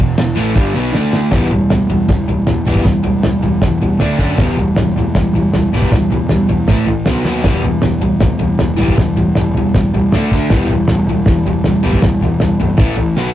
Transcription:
0.00 picked electric bass E1, overdriven electric guitar E2 B2
0.18 picked electric bass E1, overdriven electric guitar E2 B2, snare, ride
0.35 picked electric bass A1, overdriven electric guitar A2 E3 A3, ride
0.55 picked electric bass G1, overdriven electric guitar G2 D3 G3, kick, snare
0.74 picked electric bass B1, overdriven electric guitar B2 F#3 B3
0.92 picked electric bass D2, overdriven electric guitar D3 A3 D4, snare
1.13 snare
1.31 picked electric bass E1, overdriven electric guitar E3 G3 B3, kick, snare, floor tom
1.51 picked electric bass E1, overdriven electric guitar E3 G3, floor tom
1.70 picked electric bass E1, overdriven electric guitar E3 G3, snare, floor tom
1.89 picked electric bass E1, overdriven electric guitar E3 G3, floor tom
2.08 picked electric bass E1, overdriven electric guitar E3 G3, kick, snare, floor tom
2.28 picked electric bass E1, overdriven electric guitar E3 G3, floor tom
2.47 picked electric bass E1, overdriven electric guitar E3 G3, snare, floor tom
2.65 picked electric bass E1, overdriven electric guitar E3 G3 B3, floor tom
2.76 kick
2.85 picked electric bass E1, overdriven electric guitar E3 G3, kick, snare, floor tom
3.03 picked electric bass E1, overdriven electric guitar E3 G3, floor tom
3.23 picked electric bass E1, overdriven electric guitar E3 G3, snare, floor tom
3.41 picked electric bass E1, overdriven electric guitar E3 G3, floor tom
3.62 picked electric bass E1, overdriven electric guitar E3 G3, kick, snare, floor tom
3.81 picked electric bass E1, overdriven electric guitar E3 G3, floor tom
3.99 picked electric bass D2, overdriven electric guitar D3 A3 D4, snare, floor tom
4.19 picked electric bass F#2, overdriven electric guitar D3 A3 D4, kick, floor tom
4.38 picked electric bass E1, overdriven electric guitar E3 G3 B3, kick, snare, floor tom
4.57 picked electric bass E1, overdriven electric guitar E3 G3, floor tom
4.75 picked electric bass E1, overdriven electric guitar E3 G3, snare, floor tom
4.96 picked electric bass E1, overdriven electric guitar E3 G3, floor tom
5.15 picked electric bass E1, overdriven electric guitar E3 G3, kick, snare, floor tom
5.33 picked electric bass E1, overdriven electric guitar E3 G3, floor tom
5.52 picked electric bass E1, overdriven electric guitar E3 G3, snare, floor tom
5.72 picked electric bass E1, overdriven electric guitar E3 G3 B3, floor tom
5.82 kick
5.92 picked electric bass E1, overdriven electric guitar E3 G3, kick, snare, floor tom
6.10 picked electric bass E1, overdriven electric guitar E3 G3, floor tom
6.28 picked electric bass E1, overdriven electric guitar E3 G3, snare, floor tom
6.48 picked electric bass E1, overdriven electric guitar E3 G3, floor tom
6.68 picked electric bass A1, overdriven electric guitar A2 E3 A3, kick, snare, floor tom
6.87 picked electric bass A1, overdriven electric guitar A2 E3, floor tom
7.06 picked electric bass B1, overdriven electric guitar B2 F#3 B3, snare, floor tom
7.25 picked electric bass D#2, overdriven electric guitar B2 F#3 B3, snare
7.44 picked electric bass E1, overdriven electric guitar E3 G3 B3, kick, snare, floor tom
7.63 picked electric bass E1, overdriven electric guitar E3 G3, floor tom
7.82 picked electric bass E1, overdriven electric guitar E3 G3, snare, floor tom
8.02 picked electric bass E1, overdriven electric guitar E3 G3, floor tom
8.20 picked electric bass E1, overdriven electric guitar E3 G3, kick, snare, floor tom
8.39 picked electric bass E1, overdriven electric guitar E3 G3, floor tom
8.59 picked electric bass E1, overdriven electric guitar E3 G3, snare, floor tom
8.76 picked electric bass E1, overdriven electric guitar E3 G3 B3, floor tom
8.88 kick
8.97 picked electric bass E1, overdriven electric guitar E3 G3, kick, snare, floor tom
9.16 picked electric bass E1, overdriven electric guitar E3 G3, floor tom
9.35 picked electric bass E1, overdriven electric guitar E3 G3, snare, floor tom
9.55 picked electric bass E1, overdriven electric guitar E3 G3, floor tom
9.74 picked electric bass E1, overdriven electric guitar E3 G3, kick, snare, floor tom
9.94 picked electric bass E1, overdriven electric guitar E3 G3, floor tom
10.12 picked electric bass D2, overdriven electric guitar D3 A3 D4, snare, floor tom
10.31 picked electric bass D2, overdriven electric guitar D3 A3 D4, kick, floor tom
10.50 picked electric bass E1, overdriven electric guitar E3 G3 B3, kick, snare, floor tom
10.69 picked electric bass E1, overdriven electric guitar E3 G3, floor tom
10.88 picked electric bass E1, overdriven electric guitar E3 G3, snare, floor tom
11.07 picked electric bass E1, overdriven electric guitar E3 G3, floor tom
11.26 picked electric bass E1, overdriven electric guitar E3 G3, kick, snare, floor tom
11.45 picked electric bass E1, overdriven electric guitar E3 G3, floor tom
11.64 picked electric bass E1, overdriven electric guitar E3 G3, snare, floor tom
11.83 picked electric bass E1, overdriven electric guitar E3 G3 B3, floor tom
11.93 kick
12.02 picked electric bass E1, overdriven electric guitar E3 G3, kick, snare, floor tom
12.21 picked electric bass E1, overdriven electric guitar E3 G3, floor tom
12.40 picked electric bass E1, overdriven electric guitar E3 G3, snare, floor tom
12.60 picked electric bass G1, overdriven electric guitar E3 G3, floor tom
12.77 picked electric bass A1, overdriven electric guitar A2 E3 A3, kick, snare, floor tom
12.97 picked electric bass A1, overdriven electric guitar A2 E3, floor tom
13.17 picked electric bass B1, overdriven electric guitar B2 F#3 B3, snare

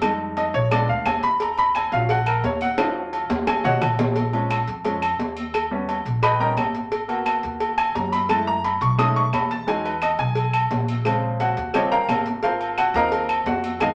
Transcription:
Already playing: upright bass F2
0.02 grand piano G3 G#3 D#4, cowbell, low agogo, claves
0.37 grand piano D#5, cowbell, low timbale, low agogo
0.54 upright bass A#1, grand piano C#5, cowbell
0.71 grand piano G#3 B3 D4 D5, cowbell, low agogo, claves
0.88 upright bass D2, grand piano F5
1.06 upright bass D#2, grand piano G#5, cowbell, low timbale, low agogo, claves
1.23 grand piano B5, cowbell
1.40 grand piano A#5, cowbell, low agogo
1.58 grand piano B5, low agogo
1.75 grand piano G#5, cowbell, low timbale, low agogo, claves
1.92 upright bass A#1, grand piano F#3 C#4 F4 F5, cowbell
2.09 grand piano F#5, cowbell, low agogo
2.26 grand piano A#4, low agogo, claves
2.43 upright bass D#2, grand piano C#5, cowbell, low timbale
2.61 grand piano F#5, low agogo
2.78 grand piano F#3 C#4 F4, cowbell, high timbale, low agogo, claves
3.13 cowbell, low agogo
3.30 upright bass D#2, cowbell, low timbale
3.47 grand piano G#4 G#5, cowbell, high bongo, low timbale, low agogo, claves
3.64 upright bass B1, grand piano F#4 C#5 D#5 F#5, low bongo, low timbale
3.82 upright bass A#1, cowbell, low bongo, low agogo, claves
3.99 cowbell, low bongo, low timbale
4.16 cowbell, low agogo
4.33 grand piano F3 G#3 C#4, low agogo
4.50 cowbell, low timbale, low agogo, claves
4.68 upright bass F2, cowbell
4.85 grand piano F3 G#3 C#4, cowbell, low agogo
5.02 low agogo, claves
5.19 upright bass D#2, cowbell, low timbale
5.37 low agogo
5.54 cowbell, low agogo, claves
5.71 grand piano G3 B3 C#4
5.89 cowbell, low timbale, low agogo
6.05 upright bass A#1, cowbell
6.23 grand piano B4 D#5 G5 B5, cowbell, low agogo, claves
6.40 grand piano G3 B3 C#4 A#4 D#5 G5 A#5
6.57 upright bass G#1, cowbell, low timbale, low agogo, claves
6.75 cowbell
6.92 cowbell, low agogo
7.08 grand piano A#3 B3 F#4, low agogo
7.26 cowbell, low timbale, low agogo, claves
7.43 upright bass D#2, cowbell
7.60 cowbell, low agogo
7.78 grand piano G#5, low agogo, claves
7.95 upright bass F#2, grand piano A#5, cowbell, low timbale
8.12 grand piano B5, low agogo
8.29 grand piano G#3 A3 E4 A5, cowbell, low agogo, claves
8.47 grand piano A#5
8.64 grand piano B5, cowbell, low timbale, low agogo
8.81 upright bass B1, grand piano C#6, cowbell
8.98 grand piano G#3 A3 C#4 D#4 D#6, cowbell, low agogo, claves
9.16 grand piano C#6
9.33 upright bass E2, grand piano B5, cowbell, low timbale, low agogo, claves
9.51 grand piano A5, cowbell
9.67 grand piano F#3 G#3 D#4 G#5, cowbell, low agogo
9.85 grand piano B4, low agogo
10.02 grand piano D#5, cowbell, low timbale, low agogo, claves
10.19 upright bass B1, grand piano G#5, cowbell
10.35 cowbell, low agogo
10.53 low agogo, claves
10.70 upright bass A#1, cowbell, low timbale
10.88 low agogo
11.05 grand piano C#3 G#3 C4, cowbell, low agogo, claves
11.40 grand piano F#4 F#5, cowbell, low timbale, low agogo
11.57 upright bass D#2, cowbell
11.73 grand piano C#3 F3 G3 C4 G4 C#5 D#5 G5, cowbell, low agogo, claves
11.92 grand piano A#4 F5 G5 A#5
12.08 upright bass G#1, cowbell, low timbale, low agogo, claves
12.26 cowbell
12.43 grand piano F4 A#4 C5 F5, cowbell, low agogo
12.61 low agogo
12.78 grand piano F#4 F#5, cowbell, low timbale, low agogo, claves
12.94 upright bass D#2, grand piano F3 A#3 C4 A#4 D#5 F5 A#5, cowbell
13.12 cowbell, low agogo
13.29 low agogo, claves
13.46 upright bass F2, grand piano F#4 F#5, cowbell, low timbale
13.64 low agogo
13.80 grand piano D#3 G#3 B3 G#4 D#5 F5 G#5, cowbell, low agogo, claves

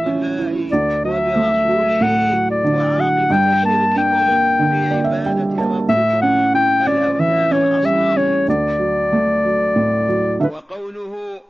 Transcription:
Already playing: felt piano A2 E3 E4 A4, clarinet E5
0.06 felt piano C#4
0.39 felt piano E4
0.71 felt piano D2, clarinet D5
1.04 felt piano F#3, clarinet E5
1.36 felt piano A3
1.68 felt piano F#3
2.01 felt piano A2, clarinet F#5
2.32 felt piano F#3
2.51 clarinet D5
2.64 felt piano D3
2.98 felt piano F#3, clarinet F#5
3.30 felt piano G2, clarinet G5
3.63 felt piano A#3, clarinet A5
3.96 felt piano D4, clarinet G5
4.27 felt piano A#3
4.59 felt piano D3
4.91 felt piano A#3 D5
5.04 felt piano E5
5.26 felt piano G3 G5
5.58 felt piano A#3 A5
5.89 felt piano A2, clarinet E5
6.22 felt piano C#4, clarinet F#5
6.54 felt piano E4, clarinet G5
6.87 felt piano C#4, clarinet D5
7.13 clarinet D5
7.19 felt piano E3, clarinet E5
7.51 felt piano C#4, clarinet C#5
7.83 felt piano G3, clarinet E5
8.16 felt piano C#4, clarinet C#5
8.48 felt piano D2, clarinet D5
8.79 felt piano F#3
9.13 felt piano A3
9.45 felt piano F#3
9.76 felt piano A2
10.08 felt piano F#3
10.40 felt piano D3 E5, clarinet B4

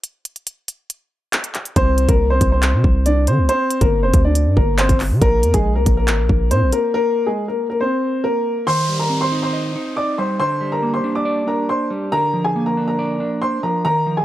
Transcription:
0.04 closed hi-hat
0.25 closed hi-hat
0.36 closed hi-hat
0.47 closed hi-hat
0.68 closed hi-hat
0.90 closed hi-hat
1.33 clap, closed hi-hat
1.44 closed hi-hat
1.55 clap, closed hi-hat, open hi-hat
1.65 closed hi-hat
1.76 808-style bass C2, upright piano C4 C5, kick, closed hi-hat
1.98 closed hi-hat
2.09 808-style bass C2, upright piano A#3 A#4, kick, closed hi-hat
2.30 upright piano C4 C5
2.41 808-style bass C2, kick, closed hi-hat
2.52 upright piano C4 C5
2.63 clap, closed hi-hat
2.73 808-style bass C3
2.84 808-style bass C2, kick
3.06 upright piano D4 D5, closed hi-hat
3.27 808-style bass D#3, upright piano C4 C5, closed hi-hat
3.38 808-style bass C2
3.49 upright piano C4 C5, closed hi-hat
3.71 closed hi-hat
3.81 808-style bass G1, upright piano A#3 A#4, kick, closed hi-hat
4.03 808-style bass F1, upright piano C4 C5
4.14 808-style bass D2, kick, closed hi-hat
4.25 upright piano D4 D5
4.35 closed hi-hat
4.46 808-style bass G2
4.57 808-style bass G1, upright piano A#3 A#4, kick
4.78 upright piano C4 C5, clap, closed hi-hat
4.89 808-style bass G1, kick, closed hi-hat
5.00 clap, open hi-hat
5.11 808-style bass D3
5.22 808-style bass A#1, upright piano A#3 A#4, kick, closed hi-hat
5.43 808-style bass F2, closed hi-hat
5.54 808-style bass A#1, upright piano G#3 G#4, kick, closed hi-hat
5.75 808-style bass C2, upright piano A#3 A#4
5.86 808-style bass A#1, kick, closed hi-hat
5.97 upright piano A#3 A#4
6.08 808-style bass G#1, clap, closed hi-hat
6.19 808-style bass A#1
6.29 808-style bass A#1, kick
6.51 808-style bass A#2, upright piano C4 C5, closed hi-hat
6.62 808-style bass A#1
6.72 upright piano A#3 A#4, closed hi-hat
6.94 upright piano A#3 A#4
7.27 upright piano G#3 G#4
7.48 upright piano A#3 A#4
7.70 upright piano A#3 A#4
7.81 upright piano C4 C5
8.24 upright piano A#3 A#4
8.67 clean electric guitar D#3, upright piano C5 C6, downlifter
8.89 clean electric guitar G3
8.99 upright piano A#4 A#5
9.09 clean electric guitar C4
9.21 upright piano C5 C6
9.32 clean electric guitar D#4
9.42 upright piano C5 C6
9.53 clean electric guitar D#5
9.75 clean electric guitar D#4
9.97 upright piano D5 D6
10.18 clean electric guitar G3, upright piano C5 C6
10.39 clean electric guitar D3, upright piano C5 C6
10.61 clean electric guitar G3
10.72 upright piano A#4 A#5
10.83 clean electric guitar A#3
10.94 upright piano C5 C6
11.04 clean electric guitar D4
11.15 upright piano D5 D6
11.25 clean electric guitar D5
11.47 clean electric guitar D4, upright piano A#4 A#5
11.69 upright piano C5 C6
11.90 clean electric guitar G3
12.12 clean electric guitar D3, upright piano A#4 A#5
12.33 clean electric guitar F3
12.44 upright piano G#4 G#5
12.56 clean electric guitar A#3
12.66 upright piano A#4 A#5
12.77 clean electric guitar D4
12.88 upright piano A#4 A#5
12.99 clean electric guitar D5
13.20 clean electric guitar D4
13.42 upright piano C5 C6
13.63 clean electric guitar F3, upright piano A#4 A#5
13.85 clean electric guitar D#3, upright piano A#4 A#5
14.06 clean electric guitar F3
14.17 upright piano G#4 G#5

